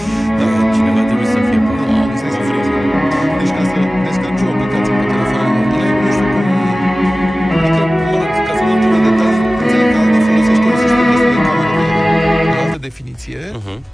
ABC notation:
X:1
M:6/8
L:1/8
Q:3/8=57
K:Alyd
V:1 name="Cello"
C6 | D6 | F6- | F3 E3 |
F3 B3- | B6 |]
V:2 name="Cello"
C E C4- | C6 | D D E D3 | C3 E F G |
F E F D3 | E3 G3 |]
V:3 name="Cello" clef=bass
A,3 B, A,2 | G,2 D, F,3 | G,3 A, G,2 | F,3 E, z2 |
A,3 B, A,2 | B,2 D, E,3 |]
V:4 name="Cello" clef=bass
A,,6 | B,,6 | ^B,,6 | C,,6 |
A,,6 | G,,6 |]